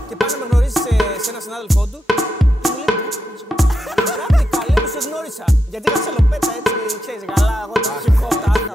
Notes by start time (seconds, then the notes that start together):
0.21 cross-stick
0.29 shaker
0.52 kick
0.76 cross-stick, shaker
0.91 kick
1.00 cross-stick
1.24 shaker
1.70 kick, shaker
2.10 cross-stick
2.18 cross-stick, shaker
2.41 kick
2.65 cross-stick, shaker
2.88 cross-stick
3.12 shaker
3.51 cross-stick
3.59 kick, cross-stick, shaker
3.98 cross-stick
4.06 shaker
4.30 kick
4.53 cross-stick, shaker
4.69 kick
4.77 cross-stick
5.01 shaker
5.48 kick, shaker
5.87 cross-stick
5.96 cross-stick, shaker
6.19 kick
6.43 cross-stick, shaker
6.66 cross-stick
6.90 shaker
7.29 cross-stick
7.37 kick, cross-stick, shaker
7.76 cross-stick
7.84 shaker
8.08 kick
8.32 cross-stick, shaker
8.47 kick
8.55 cross-stick